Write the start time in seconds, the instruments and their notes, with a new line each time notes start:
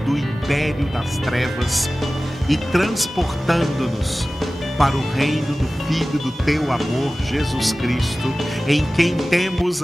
Already playing: picked electric bass A1, clean electric guitar A2
0.01 clean electric guitar A4, floor tom
0.22 clean electric guitar D4 G4, mid tom
0.32 floor tom
0.42 picked electric bass G1, clean electric guitar A2 D5, kick, snare
0.62 clean electric guitar G2 C5, floor tom, mid tom
0.82 picked electric bass F1, clean electric guitar F2 A4, kick, floor tom
1.02 clean electric guitar B4
1.12 floor tom
1.22 clean electric guitar F4 C5, snare
1.42 clean electric guitar F3 C5, snare
1.61 picked electric bass F1, clean electric guitar B4, kick, crash
1.82 clean electric guitar A4, open hi-hat
2.01 clean electric guitar D5, snare, open hi-hat
2.21 clean electric guitar C5, snare, open hi-hat
2.33 snare
2.41 picked electric bass F1, clean electric guitar A4, kick, open hi-hat
2.61 picked electric bass F1, clean electric guitar C5, open hi-hat
2.82 snare, open hi-hat
3.00 clean electric guitar B4, open hi-hat
3.21 picked electric bass C2, clean electric guitar D5, kick, open hi-hat
3.41 clean electric guitar C5, open hi-hat
3.61 clean electric guitar D5, snare, open hi-hat
3.81 clean electric guitar C5, open hi-hat
3.94 snare
4.01 picked electric bass E1, kick, open hi-hat
4.21 clean electric guitar B4, kick, open hi-hat
4.40 picked electric bass F2, clean electric guitar A4, snare, open hi-hat
4.60 picked electric bass C2, clean electric guitar D5, open hi-hat
4.80 picked electric bass A1, clean electric guitar B4, kick, crash
5.00 clean electric guitar A4, open hi-hat
5.20 clean electric guitar D5, snare, open hi-hat
5.41 clean electric guitar C#5, snare, open hi-hat
5.52 snare
5.60 picked electric bass A1, clean electric guitar A4, kick, open hi-hat
5.79 picked electric bass A1, clean electric guitar C#5, open hi-hat
6.00 snare, open hi-hat
6.20 clean electric guitar B4, open hi-hat
6.39 picked electric bass E2, clean electric guitar C#5, kick, open hi-hat
6.60 clean electric guitar B4, open hi-hat
6.79 clean electric guitar C#5, snare, open hi-hat
7.00 clean electric guitar B4, snare, open hi-hat
7.11 snare
7.19 picked electric bass G1, kick, open hi-hat
7.40 clean electric guitar A4, kick, open hi-hat
7.59 picked electric bass A2, clean electric guitar G4, high tom
7.79 picked electric bass E2, clean electric guitar C#5, floor tom
7.99 picked electric bass A1, clean electric guitar B4, kick, crash
8.19 clean electric guitar A4, open hi-hat
8.39 clean electric guitar D5, snare, open hi-hat
8.59 clean electric guitar C5, snare, open hi-hat
8.70 snare
8.79 picked electric bass A1, clean electric guitar A4, kick, open hi-hat
8.98 picked electric bass A1, clean electric guitar C5, open hi-hat
9.18 snare, open hi-hat
9.38 clean electric guitar B4, open hi-hat
9.58 picked electric bass A1, kick, open hi-hat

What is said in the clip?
do império das trevas e transportando-nos para o reino do Filho do teu amor, Jesus Cristo, em quem temos